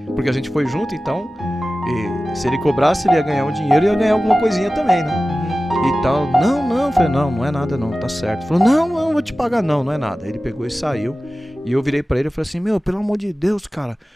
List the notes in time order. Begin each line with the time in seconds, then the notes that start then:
Already playing: G#2 G#5
0.07 B3 D#4 G#4
0.65 A#5
0.73 G#5
1.05 A#5
1.39 F2 G#5
1.62 C6
1.82 A#5
2.04 G#3 F4 G4 G#5
2.25 G5
2.47 A#5
2.68 G#5
2.88 G5
3.08 F5
3.30 G#2 G#5
3.52 G5
3.71 F5
3.91 B3 D#4 G#4 D#5
4.11 G5
4.30 F5
4.50 D#5
4.69 G5
4.89 F5
5.08 F2 G5
5.29 G#5
5.50 G5
5.70 G#3 F4 G4 A#5
5.76 C6
5.83 A#5
5.93 G#5
6.14 G5
6.34 F5
6.56 G#5
6.76 G5
6.96 F2 F5
7.59 C4 F4 G#4
7.92 D#5
8.26 G5
8.61 F5
8.95 G#2 D#5
9.29 C3
9.62 G#4 D#5
9.94 A#3 C#5
10.26 D#4 C5
10.59 C4 A#4
10.91 C3 D#5
11.23 D#4
11.56 G4
11.88 D#4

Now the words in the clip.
Porque a gente foi junto, então, e se ele cobrasse, ele ia ganhar um dinheiro e ia ganhar alguma coisinha também, né? Uhum. E tal. Não, não, eu falei, não, não é nada não, tá certo. Falou, não, não, vou te pagar não, não é nada. Aí ele pegou e saiu. E eu virei pra ele e falei assim, meu, pelo amor de Deus, cara,